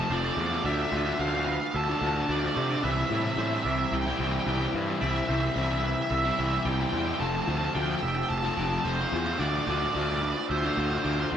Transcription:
Already playing: C4 F4 G5 A5
0.04 A5
0.09 F1 F3 A3 C4 F4 C5 D5
0.18 D5
0.22 A3 C4 F4 D5
0.32 F3 D5
0.37 E2 A3 C4 F4 D5
0.46 F4 D5
0.52 A3 C4 D5
0.63 D2 D3 A3 D4 F4 D5 E5
0.73 E5
0.82 E5
0.89 D2 D3 A3 D4 C5 E5
0.94 F4 E5
1.04 A3 D4 F4 E5
1.13 E5
1.18 D2 D3 A3 D4 F4 F5
1.28 F5
1.33 A3 D4 F4 F5
1.45 D3 A3 D4 F4 B4 F5, muted distorted electric guitar stroke
1.53 F5
1.60 A3 D4 F4 F5
1.74 D2 E5 A5
1.84 F4 A5
1.89 A3 D4 A5
1.99 D2 D3 A3 D4 A5
2.04 F4 A5
2.15 A3 D4 F4 A5
2.23 A5
2.28 D2 D3 A3 D4 F4 D5
2.39 F4 D5
2.44 A3 D4 D5
2.55 C3 D3 A3 D4 F4 C5 D5
2.62 D5
2.69 A3 D4 F4 D5
2.78 D5
2.83 C2 C3 E3 G3 C4 E4 B4 E5 G5 B5
2.91 E5
3.00 E5
3.07 E3 E5
3.11 A2 G3 C4 E4
3.15 E5
3.22 C4 E4 E5
3.27 G3 E5
3.37 A2 C3 E3 G3 C4 E4 C5 E5
3.46 E5
3.51 G3 C4 E4 E5
3.63 C2 E3 G3 D5 E5, muted distorted electric guitar stroke
3.67 C4 E4 E5
3.78 G3 C4 E4 E5
3.85 E5
3.92 C2 G5
4.02 E4 G5
4.07 G3 C4 G5
4.17 C2 E3 G3 C5 G5
4.21 C4 E4 G5
4.32 G3 C4 E4 G5
4.40 G5
4.46 C2 C3 E3 G3 C4 E4 B4 G5
4.55 E4 G5
4.61 G3 C4 G5
4.73 G2 E3 G3 C4 E4
4.87 G3 C4 E4
5.01 C2 C3 E3 G3 C4 E4 D5 E5
5.09 E5
5.16 E5
5.26 C2 E3 C5 E5
5.30 G3 C4 E4 E5
5.40 E4 E5
5.44 G3 C4 E5
5.55 C2 C3 E3 G3 C4 E4 E5
5.63 E5
5.69 G3 C4 E4 E5
5.78 E3 E5
5.83 G3 C4 E4 B4 E5, muted distorted electric guitar stroke
5.94 E4 E5
5.98 G3 C4
6.02 E5
6.10 C2 E5
6.18 E5
6.24 G3 C4 E4 E5
6.32 E5
6.37 C2 E3 G3 C4 E4 E5
6.47 E4 E5
6.53 G3 C4 E5
6.64 C2 C3 E3 G3 C4 E4 D5 G5
6.73 G5
6.78 G3 C4 E4 G5
6.89 E2 E3 C5 G5
6.94 G3 C4 E4
6.99 G5
7.06 G3 C4 E4 G5
7.14 G5
7.20 F1 F3 A3 C4 F4 C5 A5
7.27 A5
7.36 A5
7.42 F3 A5
7.47 D2 A3 C4 F4 A5
7.58 F4 A5
7.62 A3 C4 A5
7.74 D2 F3 A3 C4 F4 D5 G5
7.83 G5
7.87 A3 C4 F4
7.92 G5
7.99 F3 A3 E5 G5, muted distorted electric guitar stroke
8.03 F1 C4 F4
8.08 G5
8.15 A3 C4 F4 G5
8.23 G5
8.29 F1 A5
8.38 A5
8.42 A3 C4 F4 A5
8.54 F1 F3 A3 D5 A5
8.58 C4 F4
8.62 A5
8.70 A3 C4 F4 A5
8.78 A5
8.84 F1 F3 A3 C4 F4 C5
8.94 F4 C5
8.99 A3 C4 C5
9.09 E2 F3 A3 C5
9.14 C4 F4 C5
9.25 A3 C4 F4 C5
9.34 C5
9.39 D2 D3 A3 D4 F4 C5 D5 A5
9.49 D5
9.55 D5
9.63 D3 C5 D5
9.67 D2 A3 D4 F4 D5
9.78 D4 F4 D5
9.83 A3 D5
9.93 D2 D3 A3 D4 F4 D5
10.01 D5
10.07 A3 D4 F4 D5
10.16 D5
10.21 D3 A3 D4 F4 B4 D5, muted distorted electric guitar stroke
10.31 D5
10.35 A3 D4 F4 D5
10.49 D2 C5 E5
10.58 C5
10.62 A3 D4 F4 C5
10.74 D2 D3 A3 D4 C5
10.79 F4 C5
10.89 A3 D4 F4 C5
10.97 C5
11.03 D2 D3 A3 D4 F4 C5 D5
11.13 C5
11.17 A3 D4 F4 C5
11.31 E2 D3 A3 D4 C5

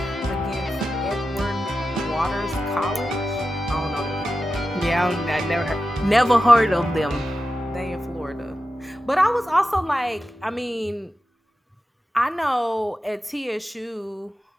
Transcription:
Already playing: C2 C3 E3 G3 C4 E4 G4
0.00 E4 C5
0.10 G3 C4 E4 C5
0.22 C2 C3 E3 G3 C4 E4 G4, kick, closed hi-hat
0.26 G3 C4 E4 C5
0.51 C2 G3 C4 E4 G4 G5, closed hi-hat
0.55 C4 E4 C5
0.66 E4 C5 D#5
0.70 G3 C4
0.79 C2 C3 E3 G3 C4 E4 G4 C5, snare, closed hi-hat
0.83 E4 C5
0.93 A#4
1.06 G3 C4 E4 G4
1.11 C2 E4 G4 C5, closed hi-hat
1.22 G3 C4 E4 C5
1.37 G2 G3 C4 E4 G4, kick, closed hi-hat
1.65 C2 G3 C4 E4 G4 C5, closed hi-hat
1.80 G3 C4 E4 C5
1.95 A1 C3 E3 G3 C4 E4 G4 C5, snare, closed hi-hat
2.08 G3 C4 E4 C5
2.23 G3 C4 E4 G4 C5, kick, closed hi-hat
2.27 C4
2.37 G3 C4 E4 C5
2.51 G1 G2 D3 G3 B3 D4 B4, kick, closed hi-hat
2.55 D4 G4
2.79 G3 B3 D4 G4 B4, closed hi-hat
2.83 G1 G3 B3 D4 D#5
2.93 B3 B4 F5
2.97 D4
3.08 G2 D3 G3 B3 D4 B4, cross-stick, closed hi-hat
3.12 G1 B3 D4 G4 G5
3.37 G1 G3 B3 D4 G4 B4, closed hi-hat
3.41 G3 B3 D4
3.50 B3 D4 B4
3.68 D2 G3 B3 D4, kick, closed hi-hat
3.72 G4
3.95 G1 G3 B3 D4 G4 B4, closed hi-hat
4.00 G3 B3 D4
4.09 B3 D4 B4
4.24 G1 G2 G3 B3 D4 B4 F5, cross-stick, closed hi-hat
4.28 D3 G3 B3 D4 G4
4.38 B3 D4 B4 D#5
4.52 G3 B3 D4 A#4 B4, kick, closed hi-hat
4.56 G3 B3 D4 G4
4.66 B3 B4
4.70 D4
4.81 G1 G3 B3 D4 G4, kick, closed hi-hat
4.85 G2 D3 G3 B3 D4 G4 B4
5.10 G1 G3 B3 D4 G4 B4, closed hi-hat
5.16 G3 B3 D4
5.24 B3 D4 B4
5.39 G1 G2 D3 G3 B3 D4 B4, cross-stick, closed hi-hat
5.43 D4 G4
5.67 G1 G3 B3 D4 G4 B4, kick, closed hi-hat
5.71 G3 B3
5.82 B3 D4 B4
5.96 D2 G3 B3 D4, kick, closed hi-hat
6.01 G4
6.24 G1 G3 B3 D4 G4 B4, closed hi-hat
6.29 G3 B3
6.38 B3 D4 B4
6.53 D2 G2 G3 B3 D4 B4, snare
6.57 D3 G3 B3 D4 G4
6.67 B3 D4 B4
6.80 G3 B3 D4 B4, mid tom
6.84 G3 B3 D4 G4
6.94 B3 B4, floor tom
6.99 D4
7.08 C2 C3 E3 G3 C4 E4, kick, china
7.12 G3 C4 C5
7.18 E4 G4

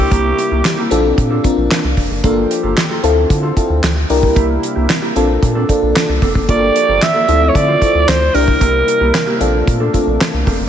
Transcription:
Already playing: C3 G3 A#3 D4 E4 G4
0.11 C2 A#3 E4 G4, kick, closed hi-hat
0.25 muted clean electric guitar stroke
0.38 muted clean electric guitar stroke, closed hi-hat
0.51 C2 A#3 E4 G4
0.64 muted clean electric guitar stroke, snare, clap, closed hi-hat
0.77 A#3 E4 G4
0.91 A#1 C4 D4 F4 A4, closed hi-hat
1.04 muted clean electric guitar stroke
1.18 A#2, muted clean electric guitar stroke, kick, closed hi-hat
1.30 C4 D4 A4
1.44 C4 D4 F4 A#4, muted clean electric guitar stroke, kick, closed hi-hat
1.57 A#1, muted clean electric guitar stroke
1.71 muted clean electric guitar stroke, snare, clap, closed hi-hat
1.84 C2, muted clean electric guitar stroke
1.97 F1, kick, open hi-hat
2.10 F#1, muted clean electric guitar stroke
2.23 G1 F3 A#3 D4 F4 G4 A4, kick, closed hi-hat
2.37 muted clean electric guitar stroke
2.50 muted clean electric guitar stroke, closed hi-hat
2.63 G1 A#3 F4 A4
2.77 snare, clap, closed hi-hat
2.89 A#3 F4 A4
3.03 D2 D3 F3 C4 E4 F4 A4, closed hi-hat
3.16 muted clean electric guitar stroke
3.30 D3, muted clean electric guitar stroke, kick, closed hi-hat
3.43 C4 F4 A4
3.56 C4 E4 F4 A4, muted clean electric guitar stroke, kick, closed hi-hat
3.70 D2, muted clean electric guitar stroke
3.83 D2, muted clean electric guitar stroke, snare, clap, closed hi-hat
3.96 muted clean electric guitar stroke
4.10 C2 C3 G3 A#3 D4 E4 G4 A#4, open hi-hat
4.22 muted clean electric guitar stroke, kick
4.35 C2 A#3 E4 G4, kick, closed hi-hat
4.49 muted clean electric guitar stroke
4.62 muted clean electric guitar stroke, closed hi-hat
4.75 C2 A#3 E4 G4
4.89 snare, clap, closed hi-hat
5.02 A#3 E4 G4
5.15 A#1 C4 D4 F4 A4, closed hi-hat
5.29 muted clean electric guitar stroke
5.42 A#2, muted clean electric guitar stroke, kick, closed hi-hat
5.55 C4 D4 A4
5.69 C4 D4 F4 A4, muted clean electric guitar stroke, kick, closed hi-hat
5.82 A#1, muted clean electric guitar stroke
5.95 muted clean electric guitar stroke, snare, clap, closed hi-hat
6.09 C2, muted clean electric guitar stroke
6.22 F1 C4 D4 A4, kick, open hi-hat
6.35 F#1 C4 D4, kick
6.48 G1 F3 A#3 D4 F4 G4 A4 D5, kick, closed hi-hat
6.62 muted clean electric guitar stroke
6.75 muted clean electric guitar stroke, closed hi-hat
6.88 G1 A#3 F4 A4
7.01 E5, muted clean electric guitar stroke, snare, clap, closed hi-hat
7.14 A#3 F4 A4
7.28 D2 D3 F3 A3 C4 E4 F4 A4, closed hi-hat
7.41 muted clean electric guitar stroke
7.49 C#5
7.54 D3 D5, muted clean electric guitar stroke, kick, closed hi-hat
7.67 C4 F4 A4
7.81 C4 E4 F4 A4, muted clean electric guitar stroke, kick, closed hi-hat
7.94 D2, muted clean electric guitar stroke
8.08 D2 C5, muted clean electric guitar stroke, snare, clap, closed hi-hat
8.21 muted clean electric guitar stroke
8.34 C2 C3 G3 A#3 D4 E4 G4 A#4, open hi-hat
8.47 muted clean electric guitar stroke, kick
8.61 C2 A#3 E4 G4, kick, closed hi-hat
8.74 muted clean electric guitar stroke
8.87 muted clean electric guitar stroke, closed hi-hat
9.00 C2 A#3 E4 G4
9.14 snare, clap, closed hi-hat
9.27 A#3 E4 G4
9.40 A#1 A3 A#3 C4 D4 F4 A4, closed hi-hat
9.54 muted clean electric guitar stroke
9.67 A#2, muted clean electric guitar stroke, kick, closed hi-hat
9.80 C4 D4 A4
9.93 C4 D4 F4 A4, muted clean electric guitar stroke, kick, closed hi-hat
10.07 A#1, muted clean electric guitar stroke
10.21 snare, clap, closed hi-hat
10.33 C2, muted clean electric guitar stroke
10.46 F1 C4 D4 A4, kick, open hi-hat
10.60 F#1, muted clean electric guitar stroke

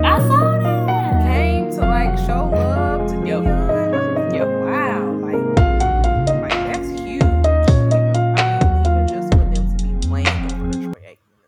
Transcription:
Already playing: D#2 D#3 F#3 A#3 D#4 D#5, downlifter
0.18 A#2 F#3 C#4 C#5
0.41 A#3 D#4 D#5
0.65 D#4 F4 F5
0.88 F#4 F#5
1.11 D#2 D#4
1.35 A#3 F4 F5
1.58 F#3
1.82 F1 F2 F3 C4 F4 G#4 F5
2.05 C3 F#4 F#5
2.29 F3 F4 F5
2.52 F2 G#3 D#4 D#5
2.76 F4 F5
2.87 F1
2.99 G#3
3.22 F3
3.46 F1 C3 F4 F5
3.69 G#2 A#3 D#4 D#5
3.93 C3 C#4 C#5
4.16 D#3 D#4 D#5
4.40 G#3 C4 C5
4.87 G#3
5.10 D#3
5.33 C3 A#3 A#4
5.57 A#1 A#3 C#4 F4 F5, kick, closed hi-hat, impact
5.80 F#4 F#5, closed hi-hat
6.04 F4 F5, closed hi-hat
6.15 C#3
6.27 D#4 D#5, closed hi-hat
6.51 F4 F5, clap, closed hi-hat
6.74 closed hi-hat
6.98 closed hi-hat
7.21 D#2 F4 F5, kick, closed hi-hat
7.44 D#3 F#3 A#3 D#4 D#5, closed hi-hat
7.68 A#2 C#4 C#5, kick, open hi-hat
7.91 D#4 D#5, closed hi-hat
8.15 F4 F5, closed hi-hat
8.38 F#4 F#5, clap, closed hi-hat
8.61 D#2, kick, closed hi-hat
8.85 F4 F5, closed hi-hat
9.08 closed hi-hat
9.32 F1 F3 C4 G#4, kick, closed hi-hat
9.55 closed hi-hat
9.79 closed hi-hat
10.02 F2, closed hi-hat
10.26 clap, closed hi-hat
10.37 F1
10.49 closed hi-hat
10.72 closed hi-hat

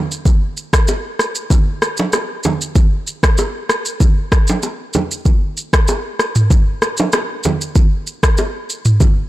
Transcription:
0.12 shaker
0.25 kick, low conga, shaker
0.57 shaker
0.73 kick, cross-stick, shaker
0.88 high bongo, shaker
1.19 cross-stick, shaker
1.35 shaker
1.50 kick, low conga, shaker
1.82 cross-stick, shaker
1.97 low bongo, shaker
2.13 cross-stick, high bongo, shaker
2.43 high bongo, low bongo, low conga, shaker
2.61 shaker
2.76 kick, low conga, shaker
3.07 shaker
3.23 kick, cross-stick, shaker
3.38 high bongo, shaker
3.69 cross-stick, shaker
3.85 shaker
4.00 kick, low conga, shaker
4.32 kick, cross-stick, shaker
4.47 low bongo, shaker
4.63 high bongo, shaker
4.93 high bongo, low bongo, low conga, shaker
5.11 shaker
5.25 kick, low conga, shaker
5.57 shaker
5.73 kick, cross-stick, shaker
5.88 high bongo, shaker
6.19 cross-stick, shaker
6.35 mid tom, shaker
6.50 kick, low conga, shaker
6.82 cross-stick, shaker
6.97 low bongo, shaker
7.13 cross-stick, high bongo, shaker
7.44 high bongo, low bongo, low conga, shaker
7.61 shaker
7.76 kick, low conga, shaker
8.07 shaker
8.23 kick, cross-stick, shaker
8.37 high bongo, shaker
8.70 shaker
8.85 mid tom, shaker
9.00 kick, low conga, shaker

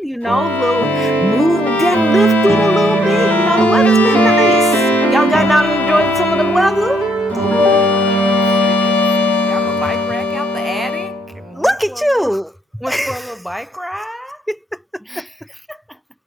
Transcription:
0.26 G2 G3 E4 A#4
0.82 D3 C4 A4
1.38 A#3 D4 G4
1.66 G4 A#4
1.92 A2 A3 E4 C5
2.47 E3 G3 D5
3.03 E4 C5
3.31 A#4
3.57 A2 A3 F4 A4
3.86 G4
4.14 A3 D4 F4
4.72 C4 E4 G4
5.03 D4 F4
5.32 C2 G3 E4
5.98 G2 E4
6.31 F4
6.66 G4
7.01 A4
7.35 G2 G3 A#3 D5
7.44 G3
7.51 A#3
7.58 D4
7.65 G4
7.72 D5

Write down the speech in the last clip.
You know, little moved and lifted a little bit. You know, the weather's been nice. Y'all gotten out and enjoyed some of the weather. Yeah. Mm-hmm. Sure did. Got my bike rack out the attic. Look at for a little- you. Went for a little bike ride.